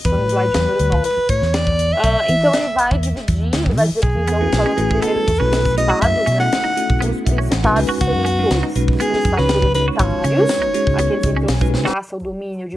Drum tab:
HH |x-x-x-x-x-x-x-x-|x-x-x-x-x-x-x-o-|x-x-x-x-x-x-x-x-|x-x-x-x-x-x-x-o-|
SD |----o------oo---|----o----o--o---|----o-------o---|----o-------o---|
BD |o------o--o--o--|o------o--o--o--|o------o--o--o--|o------o--o--o--|

HH |x-x-x-x-x-x-x-x-|x-x-x-x-x-x-x---|
SD |----o----o-oo---|----o-------o-oo|
BD |o------o--o--o--|o------o--o--o--|